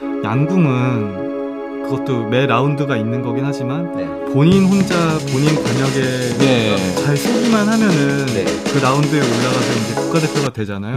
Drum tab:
HH |----------------|----------------|----------------|o-o-oxoxo-o-o-ox|
SD |----------------|----------------|----------------|----o-----o-ooo-|
BD |----------------|----------------|----------------|o--o--o---------|

HH |o-o-o-o-o-o-o-o-|o-o-oxoxo-o-o-ox|o-ooooooo-o-o-o-|
SD |----o--------ooo|----o-----o-ooo-|--oooooo------o-|
BD |o--o--o---------|o--o--o---------|o-------o-------|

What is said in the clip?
양궁은 그것도 매 라운드가 있는 거긴 하지만 네. 본인 혼자 본인 관역에 네. 잘 쏘기만 하면은 네. 그 라운드에 올라가서 이제 국가대표가 되잖아요.